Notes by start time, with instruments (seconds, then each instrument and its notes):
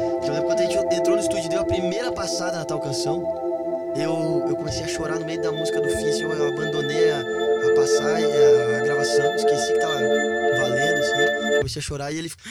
Already playing: ambient pad F4 C5 E5 G5 A5
4.52 ambient pad A4, synth texture A6
5.41 ambient pad F5
6.50 ambient pad D5